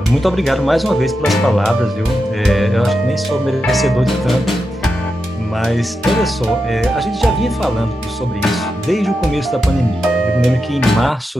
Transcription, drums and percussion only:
0.06 kick, ride
0.46 ride
0.86 ride
1.26 snare, ride
1.66 ride
2.05 kick, snare, ride
2.45 kick, ride
2.85 ride
3.25 ride
3.67 snare
4.07 snare
4.28 snare
4.47 snare
4.84 kick, ride
5.24 ride
5.64 ride
6.03 snare, ride
6.43 ride
6.83 kick, ride
7.23 kick, ride
7.63 ride
8.03 ride
8.42 snare, ride
8.83 ride
9.23 kick, ride
9.63 kick, ride
10.03 ride
10.44 ride
10.83 snare, ride

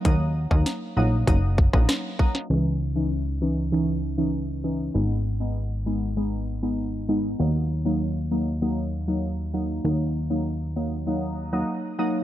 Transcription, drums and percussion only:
0.05 kick, closed hi-hat
0.51 kick
0.66 snare, closed hi-hat
1.27 kick, closed hi-hat
1.58 kick
1.73 kick, cross-stick
1.89 cross-stick, snare, closed hi-hat
2.19 kick
2.35 snare

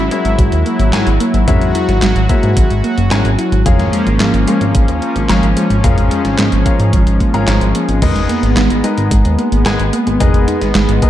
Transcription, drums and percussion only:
0.11 closed hi-hat
0.25 closed hi-hat
0.39 kick, closed hi-hat
0.52 closed hi-hat
0.66 closed hi-hat
0.80 closed hi-hat
0.93 snare, clap, closed hi-hat
1.07 closed hi-hat
1.20 closed hi-hat
1.34 closed hi-hat
1.48 kick, closed hi-hat, mid tom
1.61 closed hi-hat
1.75 closed hi-hat
1.89 snare, closed hi-hat
2.02 snare, clap, closed hi-hat
2.16 closed hi-hat
2.29 kick, closed hi-hat
2.43 closed hi-hat
2.57 kick, closed hi-hat
2.70 closed hi-hat
2.84 closed hi-hat
2.98 closed hi-hat
3.11 snare, clap, closed hi-hat
3.25 closed hi-hat
3.39 closed hi-hat
3.52 closed hi-hat
3.66 kick, closed hi-hat, mid tom
3.79 snare, closed hi-hat
3.93 closed hi-hat
4.07 closed hi-hat
4.20 snare, clap, closed hi-hat
4.34 closed hi-hat
4.48 closed hi-hat
4.61 closed hi-hat
4.75 kick, closed hi-hat
4.88 closed hi-hat
5.02 closed hi-hat
5.16 closed hi-hat
5.29 snare, clap, closed hi-hat
5.43 closed hi-hat
5.57 closed hi-hat
5.70 closed hi-hat
5.84 kick, closed hi-hat, mid tom
5.98 closed hi-hat
6.11 closed hi-hat
6.25 snare, closed hi-hat
6.38 snare, clap, closed hi-hat
6.52 closed hi-hat
6.66 kick, closed hi-hat
6.80 closed hi-hat
6.93 kick, closed hi-hat
7.07 closed hi-hat
7.20 kick, closed hi-hat
7.34 closed hi-hat
7.48 snare, clap, closed hi-hat
7.61 closed hi-hat
7.75 closed hi-hat
7.89 closed hi-hat
8.02 kick, closed hi-hat, mid tom, crash
8.16 snare, closed hi-hat
8.29 closed hi-hat
8.43 closed hi-hat
8.57 snare, clap, closed hi-hat
8.70 closed hi-hat
8.84 closed hi-hat
8.98 closed hi-hat
9.11 kick, closed hi-hat
9.25 closed hi-hat
9.39 closed hi-hat
9.52 closed hi-hat
9.66 snare, clap, closed hi-hat
9.80 closed hi-hat
9.93 closed hi-hat
10.07 closed hi-hat
10.20 kick, closed hi-hat, mid tom
10.34 closed hi-hat
10.48 closed hi-hat
10.61 snare, closed hi-hat
10.75 snare, clap, closed hi-hat
10.89 closed hi-hat
11.02 kick, closed hi-hat

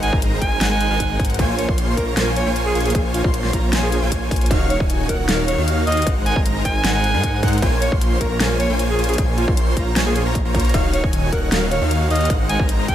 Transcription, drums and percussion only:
0.03 closed hi-hat
0.13 kick
0.22 closed hi-hat
0.42 kick, closed hi-hat
0.61 snare, closed hi-hat
0.81 closed hi-hat
1.00 kick, closed hi-hat
1.19 kick, closed hi-hat
1.25 closed hi-hat
1.30 closed hi-hat
1.34 closed hi-hat
1.39 kick, closed hi-hat
1.59 closed hi-hat
1.69 kick
1.78 closed hi-hat
1.97 kick, closed hi-hat
2.17 snare, closed hi-hat
2.36 closed hi-hat
2.56 closed hi-hat
2.75 closed hi-hat
2.80 closed hi-hat
2.86 closed hi-hat
2.90 closed hi-hat
2.95 kick, closed hi-hat
3.14 closed hi-hat
3.24 kick
3.34 closed hi-hat
3.44 snare
3.53 kick, closed hi-hat
3.73 snare, closed hi-hat
3.92 closed hi-hat
4.12 kick, closed hi-hat
4.31 kick, open hi-hat
4.36 closed hi-hat
4.41 closed hi-hat
4.46 closed hi-hat
4.51 kick, closed hi-hat
4.70 closed hi-hat
4.80 kick
4.90 closed hi-hat
5.09 kick, closed hi-hat
5.29 snare, closed hi-hat
5.48 closed hi-hat
5.68 closed hi-hat
5.87 closed hi-hat
5.92 closed hi-hat
5.97 closed hi-hat
6.02 closed hi-hat
6.07 kick, closed hi-hat
6.26 closed hi-hat
6.36 kick
6.46 closed hi-hat
6.65 kick, closed hi-hat
6.84 snare, closed hi-hat
7.04 closed hi-hat
7.23 kick, closed hi-hat
7.43 kick, closed hi-hat
7.48 closed hi-hat
7.53 closed hi-hat
7.58 closed hi-hat
7.62 kick, closed hi-hat
7.82 closed hi-hat
7.92 kick
8.01 closed hi-hat
8.21 kick, closed hi-hat
8.40 snare, closed hi-hat
8.60 closed hi-hat
8.79 closed hi-hat
8.99 closed hi-hat
9.04 closed hi-hat
9.09 closed hi-hat
9.14 closed hi-hat
9.18 kick, closed hi-hat
9.38 closed hi-hat
9.48 kick
9.57 closed hi-hat
9.77 kick, closed hi-hat
9.96 snare, closed hi-hat
10.16 closed hi-hat
10.35 kick, closed hi-hat
10.55 kick, closed hi-hat
10.60 closed hi-hat
10.65 closed hi-hat
10.69 closed hi-hat
10.74 kick, closed hi-hat
10.94 closed hi-hat
11.04 kick
11.13 closed hi-hat
11.33 kick, closed hi-hat
11.52 snare, closed hi-hat
11.71 closed hi-hat
11.91 closed hi-hat
12.11 closed hi-hat
12.16 closed hi-hat
12.21 closed hi-hat
12.25 closed hi-hat
12.30 kick, closed hi-hat
12.49 closed hi-hat
12.60 kick
12.69 closed hi-hat
12.88 kick, closed hi-hat

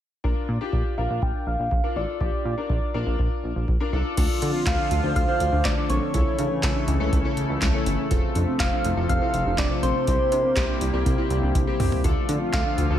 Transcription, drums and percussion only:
0.24 kick
0.73 kick
1.22 kick
1.71 kick
2.21 kick
2.70 kick
3.19 kick
3.68 kick
4.17 kick, closed hi-hat, crash
4.42 closed hi-hat
4.66 kick, snare, clap, closed hi-hat
4.91 closed hi-hat
5.16 kick, closed hi-hat
5.40 closed hi-hat
5.65 kick, snare, clap, closed hi-hat
5.90 closed hi-hat
6.14 kick, closed hi-hat
6.39 closed hi-hat
6.63 kick, snare, clap, closed hi-hat
6.88 closed hi-hat
7.12 kick, closed hi-hat
7.37 closed hi-hat
7.62 kick, snare, clap, closed hi-hat
7.86 closed hi-hat
8.11 kick, closed hi-hat
8.35 closed hi-hat
8.60 kick, snare, clap, closed hi-hat
8.85 closed hi-hat
9.09 kick, closed hi-hat
9.34 closed hi-hat
9.58 kick, snare, clap, closed hi-hat
9.83 closed hi-hat
10.07 kick, closed hi-hat
10.32 closed hi-hat
10.56 kick, snare, clap, closed hi-hat
10.81 closed hi-hat
11.06 kick, closed hi-hat
11.30 closed hi-hat
11.55 kick, closed hi-hat, high tom
11.80 mid tom, open hi-hat
11.92 floor tom
12.04 kick, closed hi-hat
12.29 closed hi-hat
12.53 kick, snare, clap, closed hi-hat
12.78 closed hi-hat

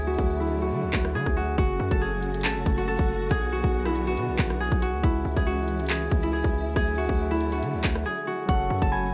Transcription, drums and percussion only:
0.19 kick
0.93 kick, clap
1.05 cross-stick
1.26 kick
1.58 kick, closed hi-hat
1.91 kick, closed hi-hat
2.22 closed hi-hat
2.34 closed hi-hat
2.41 clap, closed hi-hat
2.48 closed hi-hat
2.66 kick, closed hi-hat
2.78 closed hi-hat
2.99 kick
3.31 kick, closed hi-hat
3.64 kick
3.85 cross-stick
3.96 closed hi-hat
4.07 closed hi-hat
4.17 closed hi-hat
4.39 kick, clap
4.50 cross-stick
4.72 kick, closed hi-hat
4.82 closed hi-hat
5.04 kick, closed hi-hat
5.37 kick, closed hi-hat
5.68 closed hi-hat
5.80 closed hi-hat
5.86 clap, closed hi-hat
5.94 closed hi-hat
6.11 kick, closed hi-hat
6.23 closed hi-hat
6.44 kick
6.76 kick, closed hi-hat
7.09 kick
7.41 closed hi-hat
7.52 closed hi-hat
7.63 closed hi-hat
7.84 kick, clap
7.95 cross-stick
8.49 kick, closed hi-hat
8.82 kick, closed hi-hat

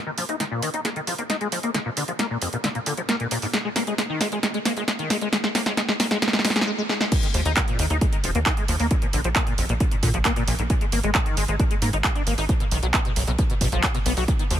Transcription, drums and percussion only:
0.18 open hi-hat
0.29 closed hi-hat
0.40 snare, closed hi-hat
0.62 open hi-hat
0.74 closed hi-hat
0.85 snare, closed hi-hat
0.96 closed hi-hat
1.07 open hi-hat
1.18 closed hi-hat
1.30 snare, closed hi-hat
1.41 closed hi-hat
1.52 open hi-hat
1.63 closed hi-hat
1.74 snare, closed hi-hat
1.97 open hi-hat
2.08 closed hi-hat
2.19 snare, closed hi-hat
2.42 open hi-hat
2.53 closed hi-hat
2.64 snare, closed hi-hat
2.75 closed hi-hat
2.86 open hi-hat
2.97 closed hi-hat
3.09 snare, closed hi-hat
3.20 closed hi-hat
3.31 open hi-hat
3.42 open hi-hat
3.53 snare, closed hi-hat
3.76 snare, open hi-hat
3.87 closed hi-hat
3.98 snare, closed hi-hat
4.21 snare, open hi-hat
4.32 closed hi-hat
4.43 snare, closed hi-hat
4.54 closed hi-hat
4.65 snare, open hi-hat
4.77 closed hi-hat
4.88 snare, closed hi-hat
4.99 closed hi-hat
5.10 snare, open hi-hat
5.21 closed hi-hat
5.33 snare, closed hi-hat
5.44 snare
5.55 snare, open hi-hat
5.66 snare, closed hi-hat
5.77 snare, closed hi-hat
5.89 snare
6.00 snare, open hi-hat
6.11 snare, closed hi-hat
6.22 snare, closed hi-hat
6.28 snare
6.33 snare, closed hi-hat
6.39 snare
6.45 snare, open hi-hat
6.50 snare
6.56 snare, closed hi-hat
6.61 snare
6.89 snare
7.01 snare
7.12 kick, closed hi-hat, crash
7.23 closed hi-hat
7.34 open hi-hat
7.45 closed hi-hat
7.57 kick, clap, closed hi-hat
7.68 closed hi-hat
7.79 open hi-hat
7.90 closed hi-hat
8.01 kick, closed hi-hat
8.13 closed hi-hat
8.24 open hi-hat
8.35 closed hi-hat
8.46 kick, clap, closed hi-hat
8.57 closed hi-hat
8.68 open hi-hat
8.80 open hi-hat
8.91 kick, closed hi-hat
9.02 closed hi-hat
9.13 open hi-hat
9.24 closed hi-hat
9.36 kick, clap, closed hi-hat
9.47 closed hi-hat
9.58 open hi-hat
9.69 closed hi-hat
9.80 kick, closed hi-hat
9.91 closed hi-hat
10.03 kick, open hi-hat
10.14 closed hi-hat
10.25 kick, clap, closed hi-hat
10.36 closed hi-hat
10.48 open hi-hat
10.59 closed hi-hat
10.70 kick, closed hi-hat
10.81 closed hi-hat
10.92 open hi-hat
11.03 closed hi-hat
11.15 kick, clap, closed hi-hat
11.26 closed hi-hat
11.37 open hi-hat
11.48 closed hi-hat
11.60 kick, closed hi-hat
11.71 closed hi-hat
11.82 open hi-hat
11.93 closed hi-hat
12.04 kick, clap, closed hi-hat
12.16 closed hi-hat
12.27 open hi-hat
12.38 open hi-hat
12.49 kick, closed hi-hat
12.60 closed hi-hat
12.71 open hi-hat
12.83 closed hi-hat
12.94 kick, clap, closed hi-hat
13.05 closed hi-hat
13.16 open hi-hat
13.27 closed hi-hat
13.39 kick, closed hi-hat
13.50 closed hi-hat
13.61 kick, open hi-hat
13.72 closed hi-hat
13.83 kick, clap, closed hi-hat
13.95 closed hi-hat
14.06 open hi-hat
14.17 open hi-hat
14.28 kick, closed hi-hat
14.39 closed hi-hat
14.51 open hi-hat

